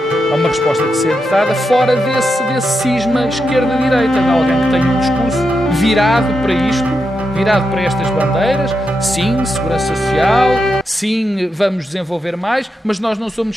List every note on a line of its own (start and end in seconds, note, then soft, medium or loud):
0.00 1.11 A4 loud
0.10 0.37 A2 medium
0.10 0.38 E3 medium
0.45 0.58 A2 medium
0.45 0.58 E3 medium
0.61 0.75 A2 medium
0.61 0.75 E3 medium
0.79 1.05 A2 loud
0.79 1.06 E3 loud
1.10 1.25 A2 medium
1.10 1.26 E3 medium
1.10 1.20 C5 medium
1.19 1.27 D5 medium
1.25 1.36 C5 medium
1.29 1.42 A2 medium
1.29 1.43 E3 medium
1.34 1.43 D5 medium
1.42 1.50 C5 medium
1.46 1.73 C3 medium
1.46 1.73 G3 medium
1.46 1.58 D5 medium
1.56 1.65 C5 medium
1.63 1.74 D5 medium
1.72 1.83 C5 medium
1.80 1.93 C3 medium
1.80 1.93 G3 medium
1.80 1.89 D5 medium
1.88 1.98 C5 medium
1.96 2.09 C3 medium
1.96 2.10 G3 medium
1.96 2.06 D5 medium
2.04 2.45 C5 medium
2.13 2.40 C3 medium
2.13 2.40 G3 loud
2.47 2.60 C3 medium
2.47 2.61 G3 medium
2.63 2.77 C3 medium
2.63 2.77 G3 loud
2.79 8.20 C2 medium
2.79 3.07 C3 loud
2.79 3.07 G3 loud
3.10 3.28 C4 medium
3.14 3.27 C3 medium
3.14 3.28 G3 medium
3.26 3.41 D4 medium
3.32 3.45 C3 medium
3.32 3.45 G3 medium
3.39 3.49 C4 medium
3.48 3.75 C3 medium
3.48 3.75 G3 medium
3.48 3.66 D4 medium
3.64 5.32 C4 loud
3.81 3.95 C3 medium
3.81 3.95 G3 medium
3.98 4.12 C3 medium
3.98 4.12 G3 medium
4.14 4.41 C3 medium
4.14 4.42 G3 loud
4.48 4.62 C3 medium
4.48 4.62 G3 loud
4.65 4.79 C3 medium
4.65 4.79 G3 medium
4.81 5.09 C3 loud
4.81 5.09 G3 loud
5.15 5.29 C3 medium
5.15 5.30 G3 medium
5.32 5.46 C3 medium
5.32 5.46 G3 medium
5.32 5.67 F4 medium
5.49 5.77 C3 medium
5.49 5.77 G3 medium
5.66 6.19 D4 medium
5.83 5.97 C3 medium
5.83 5.97 G3 medium
5.99 6.13 C3 medium
5.99 6.14 G3 medium
6.16 6.44 C3 medium
6.16 6.44 G3 medium
6.16 7.02 C4 medium
6.50 6.64 C3 medium
6.50 6.65 G3 medium
6.68 6.82 C3 medium
6.68 6.82 G3 medium
6.85 7.12 C3 medium
6.85 7.12 G3 medium
7.01 9.23 G3 medium
7.19 7.32 C3 medium
7.19 7.33 G3 medium
7.36 7.49 C3 medium
7.36 7.49 G3 medium
7.53 7.80 C3 loud
7.53 7.80 G3 loud
7.86 8.00 C3 medium
7.86 8.00 G3 medium
8.04 8.17 C3 medium
8.04 8.17 G3 loud
8.20 10.81 C2 medium
8.20 8.47 C3 loud
8.20 8.47 G3 loud
8.54 8.67 C3 medium
8.54 8.67 G3 medium
8.70 8.84 C3 medium
8.70 8.84 G3 medium
8.87 9.14 C3 loud
8.87 9.14 G3 loud
9.20 9.34 C3 medium
9.20 9.35 G3 medium
9.38 9.51 C3 medium
9.38 9.52 G3 medium
9.55 9.82 C3 medium
9.55 9.82 G3 loud
9.71 10.81 G4 loud
9.88 10.02 C3 medium
9.88 10.02 G3 medium
10.06 10.19 C3 medium
10.06 10.19 G3 medium
10.23 10.49 C3 medium
10.23 10.50 G3 medium
10.56 10.69 C3 medium
10.56 10.70 G3 loud
10.73 10.81 C3 medium
10.73 10.81 G3 medium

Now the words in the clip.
há uma resposta que ser dada fora desse, desse cisma esquerda-direita, de alguém que tenha um discurso virado para isto, virado para estas bandeiras, sim, segurança social, sim, vamos desenvolver mais, mas nós não somos